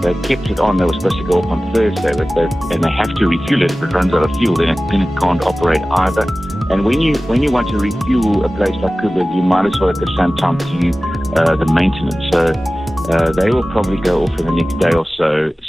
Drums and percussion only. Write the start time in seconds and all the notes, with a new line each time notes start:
0.02 cross-stick, closed hi-hat
0.24 snare, clap, closed hi-hat
0.46 kick
0.57 closed hi-hat
0.79 kick
0.89 closed hi-hat
1.00 closed hi-hat
1.10 kick, closed hi-hat
1.32 closed hi-hat
1.43 kick
1.75 cross-stick, closed hi-hat
1.97 snare, clap, closed hi-hat
2.02 closed hi-hat
2.08 closed hi-hat
2.13 closed hi-hat
2.18 kick
2.30 closed hi-hat
2.51 kick, closed hi-hat
2.61 closed hi-hat, open hi-hat
2.73 closed hi-hat
2.83 kick, closed hi-hat
3.04 closed hi-hat
3.16 kick
3.48 cross-stick, closed hi-hat
3.69 snare, clap, closed hi-hat
3.91 kick
4.02 closed hi-hat
4.24 kick
4.34 closed hi-hat
4.46 closed hi-hat
4.56 kick, closed hi-hat
4.77 closed hi-hat
4.89 kick
5.21 closed hi-hat
5.42 snare, clap, closed hi-hat
5.49 closed hi-hat
5.56 closed hi-hat
5.64 kick
5.75 closed hi-hat
5.97 kick, closed hi-hat
6.07 closed hi-hat, open hi-hat
6.14 closed hi-hat
6.21 closed hi-hat
6.28 kick, closed hi-hat
6.36 closed hi-hat
6.43 closed hi-hat
6.50 closed hi-hat
6.61 kick
6.93 cross-stick, closed hi-hat
7.15 snare, clap, closed hi-hat
7.36 kick
7.48 closed hi-hat
7.69 kick
7.79 closed hi-hat
7.91 closed hi-hat
8.01 kick, closed hi-hat
8.23 closed hi-hat
8.34 kick
8.66 cross-stick, closed hi-hat
9.74 kick, closed hi-hat
9.95 closed hi-hat
10.07 kick
10.38 cross-stick, closed hi-hat
10.60 snare, clap, closed hi-hat
10.82 kick
10.93 closed hi-hat
11.15 kick
11.25 closed hi-hat
11.36 closed hi-hat
11.46 kick, closed hi-hat
11.68 closed hi-hat
11.79 kick
12.11 closed hi-hat
12.33 snare, clap, closed hi-hat
12.40 closed hi-hat
12.47 closed hi-hat
12.54 kick
12.66 closed hi-hat
12.87 kick, closed hi-hat
12.97 closed hi-hat, open hi-hat
13.05 closed hi-hat
13.12 closed hi-hat
13.19 kick, closed hi-hat
13.26 closed hi-hat
13.33 closed hi-hat
13.41 closed hi-hat
13.52 kick
13.84 cross-stick, closed hi-hat
14.05 snare, clap, closed hi-hat
14.27 kick
14.38 closed hi-hat
14.60 kick
14.70 closed hi-hat
14.82 closed hi-hat
14.92 kick, closed hi-hat